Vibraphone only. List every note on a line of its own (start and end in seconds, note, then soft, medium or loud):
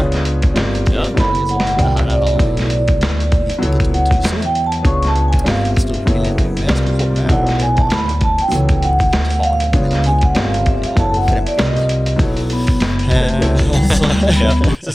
1.20 1.50 B5 loud
1.51 1.81 F#5 medium
1.81 1.94 G5 loud
2.11 3.59 D5 medium
3.94 4.25 F#5 medium
4.25 4.45 E5 medium
4.45 4.65 G5 medium
4.66 4.86 A5 medium
4.86 5.06 C#6 loud
5.07 5.16 A5 loud
5.28 5.37 G#5 medium
5.48 5.68 F5 medium
5.69 6.25 E5 medium
7.32 7.59 F#5 medium
7.62 7.78 G#5 medium
7.80 7.91 A5 medium
7.93 8.06 B5 loud
8.24 8.41 A5 medium
8.42 8.85 G5 loud
8.84 9.46 F#5 medium
9.45 10.01 F5 loud
10.06 10.24 G#5 medium
10.24 10.36 F#5 medium
10.37 10.65 F5 medium
10.67 10.85 E5 medium
10.86 10.97 F5 medium
10.99 11.14 A5 loud
11.16 11.22 F#5 medium
11.29 11.37 E5 medium
11.47 11.52 D5 medium
12.53 12.82 B3 medium
12.83 13.10 B3 medium
13.14 13.69 A3 medium
13.69 13.73 F#3 medium
13.75 14.37 G3 medium
14.37 14.64 B3 medium
14.67 14.75 C#4 loud